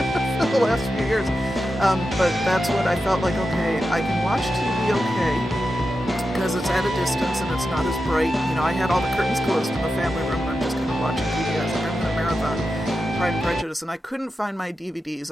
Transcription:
Already playing: C2 C3 G3 C4 E4 G4 B4 C5 G5 B5
0.14 C2 A4
0.40 A2 C3 G3 C4 G4 E5, snare, open hi-hat
0.68 C2 G3 C4, kick
0.97 C2 C3 G3 C4 A4 E5, kick, open hi-hat
1.27 B4, kick
1.55 C2 G4, snare, open hi-hat
1.70 snare
1.82 C2 C3 G3 C4 E4 A5
2.09 A1 A2 E3 A3 C4 E4 G4 B4 G5 A5, kick, crash
2.39 A1 A4
2.52 F5
2.66 A1 A2 E3 A3 G4, snare, open hi-hat
2.95 A1 E3 A3 E5, kick
3.23 A1 A2 E3 A3 A4 E5, kick, open hi-hat
3.52 A1 C5, kick
3.80 A1 A4 G5, snare, open hi-hat
4.08 A1 A2 E3 A3 C4 E4
4.35 B1 B2 F#3 B3 F4 B4 D5 A5, kick, open hi-hat
4.39 D4
4.65 B1 A4
4.93 A2 B2 F#3 B3 G5 B5, snare, open hi-hat
5.21 B1 F#3 B3, kick
5.50 B1 B2 F#3 B3 A4 B5, kick, open hi-hat
5.78 B4, kick
6.07 B1 A4 F5, snare, open hi-hat
6.23 snare
6.35 B1 B2 F#3 B3 D4
6.62 C2 C3 G3 C4 E4 G4 B4 C5 G5 B5, kick, open hi-hat
6.92 C2 A4
7.08 A5
7.19 C2 C3 G3 C4 G4, snare, open hi-hat
7.47 C2 G3 C4 C6, kick
7.76 C2 C3 G3 C4 A4 B5, kick, open hi-hat
8.05 C2 B4, kick
8.21 A5
8.33 C2 G4, snare, open hi-hat
8.61 C2 C3 G3 C4 E4 A5
8.90 C2 C3 G3 C4 E4 B4 G5, kick, open hi-hat
9.18 C2 A4
9.46 A2 C3 G3 C4 G4, snare, open hi-hat
9.74 C2 G3 C4 E5, kick
10.03 C2 C3 G3 C4 A4, kick, open hi-hat
10.32 B4, kick
10.60 C2 G4, snare, open hi-hat
10.76 snare
10.87 B1 C3 G3 C4 E4 A5
11.15 A1 A2 E3 A3 C4 G4 B4 G5 A5, kick, crash
11.19 E4
11.45 A1 A4, tambourine
11.60 F5
11.71 A1 A2 E3 A3 G4, snare, open hi-hat, tambourine
12.00 A1 E3 A3 E5, kick, snare, tambourine
12.28 A1 A2 E3 A3 A4 E5, kick, open hi-hat, tambourine
12.57 A1 C5, kick, tambourine
12.85 A1 A4 G5, snare, open hi-hat, tambourine
13.02 snare
13.13 A1 A2 A3 C4 E4
13.17 E3
13.41 B1 B2 F#3 B3 D4 B4 A5, kick, open hi-hat

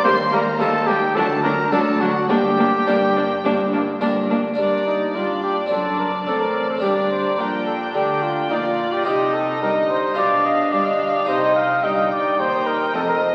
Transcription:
0.04 D#2 G3 A#3 C5 C6
0.32 G3 A#3 A#4 A#5
0.59 D#2 G3 A#3 D#4 G4 A4 A5
0.87 G3 A#3 G4 G5
1.16 D2 F#3 D4 A4 A5
1.43 F#3 D4 A#4 A#5
1.71 D2 F#3 D4 F#4 A4 A5
2.01 F#3 D4 F#4 F#5
2.29 G1 G2 A#3 D4 G4 G5
2.58 A#3 D4
2.87 G1 G2 A#3 D4 G4 A#4
3.16 A#3 D4
3.44 G1 G2 A#3 D4
3.73 A#3 D4
4.01 G1 G2 A#3 D4 G4 A#4
4.30 A#3 D4
4.54 A#3 D4
4.58 G1 G2 A#3 D4 D5 A#5
4.87 D#4
5.14 G2 G3 D4 F4 D5 G5
5.43 G4
5.66 C4 D4
5.71 F#1 F#2 D4 A4 D5 A5
5.99 A#4
6.27 A1 A2 C4 A4
6.40 A#4
6.69 A4
6.78 A#3 D4 G4
6.83 G1 G2 D4 D5 A#5
7.10 C5
7.39 A#1 A#2 D4 A#4 G5
7.66 A4
7.94 D2 D3 G4 G5 A#5
8.23 F4
8.50 A#1 A#2 D#4 F4 D5 A#5
8.64 F4
8.93 G4
9.03 C2 C3 D#4 G4 D#5 G5
9.34 A4
9.62 G1 G2 D#4 A#4
9.90 C5
10.14 B1 B2 D4 F4 G4 D5 F5 G5
10.45 D#5
10.72 G1 G2 D5 F5
10.86 D#5
11.14 D5
11.25 C2 C3 D#4 G4 C5 D#5
11.56 F5
11.83 G1 G2 D#5 G5 A#5
12.12 D5
12.39 D#2 D#4 C5 G5
12.67 A#4
12.94 F1 F2 C4 A4 D#5
13.09 A#4

